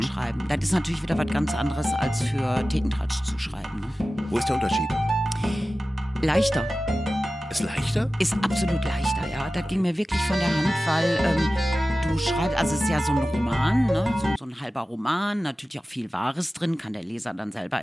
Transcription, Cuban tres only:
\new Staff \with { instrumentName = "Cuban tres" } { \time 4/4 \key d \minor \tempo 4 = 167 r1 | f''4 g''8 f''8 g''4 r4 | r1 | g''4 a''8 g''8 a''4 r4 |
r4. cis''8 d''8 e''8 f''8 g''8 | f''2 r4. f''8 | e''8 f''8 a''8 f''4. r4 | r8 d''4 g'4 cis''4 g'8 |
c'8 e'4 bes'8 f'8 d'4 a'8~ | a'8 d''4 g'4 cis''4 g'8 | }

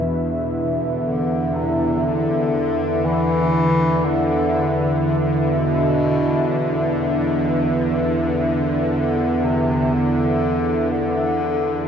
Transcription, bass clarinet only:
\new Staff \with { instrumentName = "Bass clarinet" } { \clef bass \time 4/4 \key c \major \tempo 4 = 61 r4 d8 c8 d4 e4 | d4 r8 b,4. r4 | r4 d8 c8 d4 d4 | }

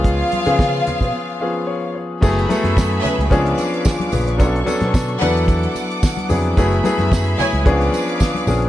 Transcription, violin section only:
\new Staff \with { instrumentName = "Violin section" } { \time 4/4 \key fis \minor \tempo 4 = 110 <eis' eis''>2.~ <eis' eis''>8 r8 | r4. <cis' b' e''>8 r2 | r4. <d' b' fis''>8 r2 | r4. <e' cis'' gis''>8 r2 | }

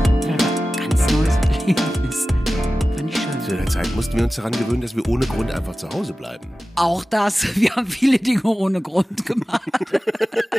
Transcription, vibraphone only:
\new Staff \with { instrumentName = "Vibraphone" } { \time 4/4 \key e \phrygian \tempo 4 = 174 d'8 r8 f'8 r8 c'8 r8 a'8 r8 | d'8 r8 f'8 r8 c'8 r8 a'8 r8 | d'8 r8 f'8 r8 c'8 e'8 d'8 d''8 | r1 |
r1 | r1 | r1 | }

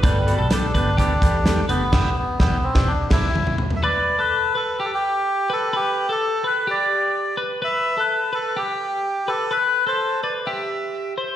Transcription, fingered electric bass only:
\new Staff \with { instrumentName = "Fingered electric bass" } { \clef bass \time 4/4 \key e \minor \tempo 4 = 127 g,,8. b,,8 r16 g,,8 d,8 e,4 fis,,8 | e,,8 r8 e,,8 r16 e,,8 r16 e,,8 r4 | \key g \major r1 | r1 |
r1 | r1 | }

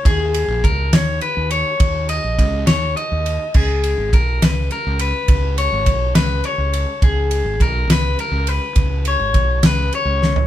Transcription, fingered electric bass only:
\new Staff \with { instrumentName = "Fingered electric bass" } { \clef bass \time 6/8 \key cis \dorian \tempo 4. = 69 dis,8. ais,,16 cis,8 dis,8 r16 dis,8 r16 | dis,8. ais,,16 cis,8 dis,8 r16 dis,8 r16 | cis,8. gis,,16 b,,8 cis,8 r16 cis,8 r16 | cis,8. gis,,16 b,,8 cis,8 r16 cis,8 r16 |
cis,8. gis,,16 b,,8 cis,8 r16 cis,8 r16 | cis,8. gis,,16 b,,8 cis,8 r16 cis,8 r16 | }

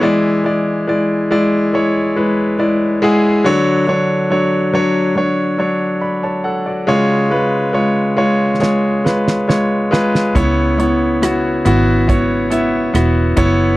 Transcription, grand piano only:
<<
  \new Staff \with { instrumentName = "Grand piano" } { \time 4/4 \key cis \phrygian \tempo 4 = 70 << { r2. d''8 fis''8 | r2. <d'' b''>16 <cis'' a''>16 <a' fis''>16 <fis' d''>16~ | <fis' d''>16 r2. r8. | r1 | } \\ { <gis e' d''>8 <gis e' d''>8 <gis e' d''>8 <gis e' d''>8 <gis e' cis''>8 <gis e' b'>8 <gis e'>8 <gis e' gis'>8 | <fis d' cis''>8 <fis d' cis''>8 <fis d' cis''>8 <fis d' cis''>8 <fis d' cis''>8 <fis d' cis''>8 r4 | <gis eis' cis''>8 <gis eis' b'>8 <gis eis' cis''>8 <gis eis' cis''>8 <gis eis' cis''>8 <gis eis' b'>8 <gis eis' cis''>8 <gis eis' b'>8 | <b e' cis''>8 <b e' cis''>8 <b e' fis'>8 <b e' fis'>8 <b e' cis''>8 <b e' e''>8 <b e' fis'>8 <b e' cis''>8 | } >> }
  \new Staff \with { instrumentName = "Grand piano" } { \clef bass \time 4/4 \key cis \phrygian e4. r2 r8 | d4. r2 r8 | cis4. r2 r8 | cis4. r2 r8 | }
>>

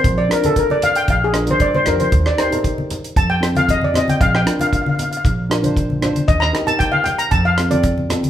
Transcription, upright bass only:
\new Staff \with { instrumentName = "Upright bass" } { \clef bass \time 4/4 \key bes \major \tempo 4 = 116 bes,,8 r4. bes,,4 g,8 f,8 | ees,8 r4. f,2 | bes,,8 r4. bes,,2 | ees,8 r4. f,2 | }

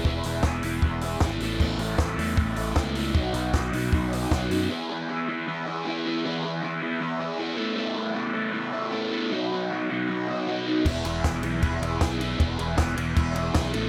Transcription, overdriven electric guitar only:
\new Staff \with { instrumentName = "Overdriven electric guitar" } { \time 4/4 \key e \major \tempo 4 = 156 <e b e' gis'>8 <b e' gis'>8 <e b e' gis'>8 <e b e' gis'>8 <e b e' gis'>8 <b e' gis'>8 <e b e' gis'>8 <a b e' a'>8 | <a b e' a'>8 <b e' a'>8 <a b e' a'>8 <a b e' a'>8 <a b e' a'>8 <b e' a'>8 <a b e' a'>8 <b e' a'>8 | <b, fis b dis' fis'>8 <b dis' fis'>8 <fis b dis' fis'>8 <b, fis b dis' fis'>8 <fis b dis' fis'>8 <b dis' fis'>8 <b, fis b dis' fis'>8 <b dis' fis'>8 | <e b e' gis'>8 <b e' gis'>8 <e b e' gis'>8 <e b e' gis'>8 <e b e' gis'>8 <b e' gis'>8 <e b e' gis'>8 <b e' gis'>8 |
<e b e' gis'>8 <b e' gis'>8 <e b e' gis'>8 <e b e' gis'>8 <e b e' gis'>8 <b e' gis'>8 <e b e' gis'>8 <a b e' a'>8 | <a b e' a'>8 <b e' a'>8 <a b e' a'>8 <a b e' a'>8 <a b e' a'>8 <b e' a'>8 <a b e' a'>8 <b e' a'>8 | <b, fis b dis' fis'>8 <b dis' fis'>8 <fis b dis' fis'>8 <b, fis b dis' fis'>8 <fis b dis' fis'>8 <b dis' fis'>8 <b, fis b dis' fis'>8 <b dis' fis'>8 | <e b e' gis'>8 <b e' gis'>8 <e b e' gis'>8 <e b e' gis'>8 <e b e' gis'>8 <b e' gis'>8 <e b e' gis'>8 <b e' gis'>8 |
<e b e' gis'>8 <b e' gis'>8 <e b e' gis'>8 <e b e' gis'>8 <e b e' gis'>8 <b e' gis'>8 <e b e' gis'>8 <a b e' a'>8 | }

